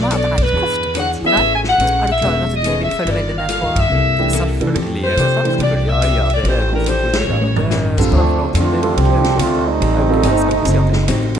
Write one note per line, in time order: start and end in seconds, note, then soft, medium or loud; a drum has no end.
0.00 0.49 B1 medium
0.00 0.12 D5 medium
0.11 0.41 B3 medium
0.11 0.41 D4 medium
0.11 0.41 A4 medium
0.11 0.41 C#5 medium
0.11 hi-hat pedal medium
0.11 ride medium
0.17 0.40 D5 medium
0.38 kick medium
0.38 ride medium
0.42 0.97 B4 medium
0.52 1.19 E2 medium
0.52 0.82 E3 soft
0.52 0.83 D4 soft
0.52 0.84 G#4 soft
0.52 0.84 C#5 medium
0.95 1.24 E3 medium
0.95 1.25 D4 medium
0.95 1.25 G#4 medium
0.95 1.25 C#5 medium
0.95 hi-hat pedal medium
0.95 ride medium
0.99 1.11 F#5 medium
1.22 1.37 F#3 medium
1.22 1.37 B3 medium
1.22 1.37 E4 medium
1.22 1.37 G#4 medium
1.22 muted upright bass stroke soft
1.26 1.52 E5 loud
1.36 1.76 A1 medium
1.36 1.67 A3 soft
1.36 1.68 C#4 soft
1.36 ride medium
1.41 1.68 G#4 soft
1.41 1.68 B4 soft
1.55 1.61 G#5 medium
1.64 snare medium
1.68 2.06 F#5 medium
1.78 2.18 A#1 medium
1.78 2.09 A3 medium
1.78 2.10 C#4 medium
1.78 2.10 G#4 medium
1.78 hi-hat pedal soft
1.78 ride medium
1.82 2.10 B4 medium
2.07 2.52 E5 loud
2.07 ride soft
2.21 2.87 E1 medium
2.21 2.51 A3 soft
2.21 2.52 C#4 soft
2.21 2.52 G#4 soft
2.21 2.52 B4 soft
2.21 ride medium
2.55 2.79 D#5 medium
2.64 2.94 A3 medium
2.64 2.94 C#4 medium
2.64 2.95 G#4 medium
2.64 2.95 B4 medium
2.64 hi-hat pedal medium
2.64 ride medium
2.82 3.09 E5 medium
2.91 muted upright bass stroke soft
2.91 ride soft
3.05 3.58 G1 medium
3.05 3.35 G3 soft
3.05 3.36 A#3 soft
3.05 3.36 F4 soft
3.05 ride medium
3.10 3.37 A4 soft
3.10 3.36 D5 medium
3.37 3.50 F5 medium
3.48 3.78 G3 medium
3.48 3.78 A#3 medium
3.48 3.78 F4 medium
3.48 3.78 A4 medium
3.48 3.76 F5 medium
3.48 hi-hat pedal medium
3.48 ride medium
3.63 3.76 D2 medium
3.76 3.90 G2 medium
3.76 4.62 E5 medium
3.76 kick medium
3.76 ride medium
3.90 4.56 C2 medium
3.90 4.20 C3 soft
3.90 4.20 A#3 soft
3.90 4.21 E4 soft
3.90 4.21 A4 medium
4.19 4.32 E3 medium
4.19 4.32 A3 medium
4.19 4.32 D4 medium
4.19 4.33 G4 medium
4.33 4.62 C3 medium
4.33 4.62 A#3 medium
4.33 4.63 E4 medium
4.33 4.63 A4 medium
4.33 hi-hat pedal medium
4.33 ride medium
4.60 4.74 C3 medium
4.60 4.74 E3 medium
4.60 4.74 A3 medium
4.60 4.74 D4 medium
4.60 4.75 A4 medium
4.60 ride soft
4.75 5.14 F2 medium
4.75 5.04 F3 medium
4.75 5.05 A3 soft
4.75 5.05 D4 medium
4.75 5.05 G4 medium
4.75 ride medium
5.04 5.56 C5 medium
5.17 5.56 C3 medium
5.17 5.46 F3 medium
5.17 5.47 A3 medium
5.17 5.47 D4 medium
5.17 5.47 G4 medium
5.17 hi-hat pedal medium
5.17 ride medium
5.45 5.58 E3 medium
5.45 5.58 A3 soft
5.45 5.59 D4 soft
5.45 5.59 G4 medium
5.45 ride soft
5.58 6.39 C2 medium
5.58 5.88 F3 soft
5.58 5.89 A3 soft
5.58 5.89 D4 medium
5.58 5.90 G4 medium
5.58 ride medium
5.62 5.74 D5 loud
5.75 5.88 D5 medium
5.89 6.30 E5 loud
6.02 6.31 F3 medium
6.02 6.31 A3 medium
6.02 6.32 D4 medium
6.02 6.32 G4 medium
6.02 hi-hat pedal medium
6.02 ride medium
6.30 6.45 D5 medium
6.30 ride soft
6.43 7.24 A1 medium
6.43 6.73 F3 soft
6.43 6.74 A3 soft
6.43 6.74 D4 medium
6.43 6.74 G4 medium
6.43 6.73 C5 medium
6.43 ride medium
6.72 6.85 E3 medium
6.72 6.85 A3 medium
6.72 6.85 D4 medium
6.72 6.86 G4 medium
6.72 6.87 A#4 medium
6.86 7.16 F3 medium
6.86 7.16 A3 medium
6.86 7.16 D4 medium
6.86 7.17 G4 medium
6.86 7.15 C5 medium
6.86 hi-hat pedal medium
6.86 ride medium
7.13 7.72 C#5 medium
7.13 snare medium
7.13 ride medium
7.28 8.08 A1 medium
7.28 7.57 A2 soft
7.28 7.58 G3 soft
7.28 7.58 A#3 soft
7.28 7.59 C#4 medium
7.42 high tom medium
7.56 floor tom medium
7.70 8.00 A2 medium
7.70 8.00 G3 medium
7.70 8.00 A#3 medium
7.70 8.01 C#4 medium
7.70 snare medium
7.70 hi-hat pedal medium
7.98 8.12 D3 medium
7.98 8.12 G3 medium
7.98 8.12 C4 medium
7.98 8.12 F4 medium
7.98 8.12 A4 medium
7.98 kick medium
7.98 crash medium
8.11 8.53 D2 medium
8.11 8.41 D3 soft
8.11 8.52 F3 medium
8.11 8.52 A3 medium
8.11 8.42 A3 soft
8.11 8.52 C4 medium
8.11 8.42 C4 soft
8.11 8.52 D4 medium
8.11 8.43 F4 medium
8.54 8.95 F2 medium
8.54 8.84 D3 medium
8.54 8.97 A3 medium
8.54 8.84 A3 medium
8.54 8.96 C4 medium
8.54 8.84 C4 medium
8.54 8.97 D4 medium
8.54 8.97 F4 medium
8.54 8.85 F4 medium
8.54 hi-hat pedal medium
8.54 ride medium
8.83 8.96 G3 medium
8.83 8.96 C4 medium
8.83 8.96 F4 medium
8.83 8.96 A4 medium
8.83 ride soft
8.96 9.37 C2 medium
8.96 9.25 D3 soft
8.96 9.39 F3 medium
8.96 9.26 A3 medium
8.96 9.39 C4 medium
8.96 9.26 C4 medium
8.96 9.39 D4 medium
8.96 9.27 F4 medium
8.96 9.39 G4 loud
8.96 ride medium
9.24 snare soft
9.24 ride soft
9.38 9.79 D2 medium
9.38 9.67 D3 medium
9.38 9.68 A3 medium
9.38 9.67 A3 medium
9.38 9.67 C4 medium
9.38 9.68 C4 medium
9.38 9.67 D4 medium
9.38 9.66 F4 medium
9.38 9.69 F4 medium
9.38 hi-hat pedal medium
9.38 ride medium
9.68 10.66 G3 medium
9.68 11.35 A3 medium
9.68 11.35 C4 medium
9.68 11.35 D#4 loud
9.80 10.21 A1 medium
9.80 10.10 A2 soft
9.80 10.11 G3 soft
9.80 10.11 C4 soft
9.80 10.11 D#4 medium
9.80 ride medium
10.09 10.22 G3 medium
10.09 10.22 C4 medium
10.09 10.22 F4 medium
10.09 10.23 A4 medium
10.23 10.64 G1 medium
10.23 10.52 A2 medium
10.23 10.53 G3 medium
10.23 10.53 C4 medium
10.23 10.53 D#4 medium
10.23 hi-hat pedal medium
10.23 ride medium
10.51 ride soft
10.65 11.06 F#1 medium
10.65 10.94 D3 medium
10.65 10.94 F#3 medium
10.65 10.94 C4 medium
10.65 10.95 D#4 medium
10.65 ride medium
10.93 snare soft
11.07 11.38 A1 medium
11.07 11.36 D3 medium
11.07 11.36 F#3 medium
11.07 11.36 C4 medium
11.07 11.37 D#4 medium
11.07 hi-hat pedal medium
11.07 ride medium
11.35 ride soft